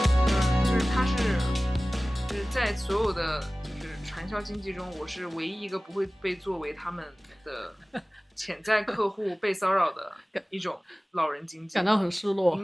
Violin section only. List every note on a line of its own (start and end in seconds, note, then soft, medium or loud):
0.00 3.01 B3 medium
0.00 3.01 C#4 medium
0.00 3.01 F#4 medium
0.00 3.00 C#5 medium
3.05 9.01 B3 medium
3.05 9.01 D4 medium
3.05 9.01 G4 medium
3.05 9.01 D5 medium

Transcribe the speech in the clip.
嗯，就是它是就是在所有的就是传销经济中，我是唯一一个不会被作为他们的潜在客户被骚扰的一种老人经济，感到很失落因。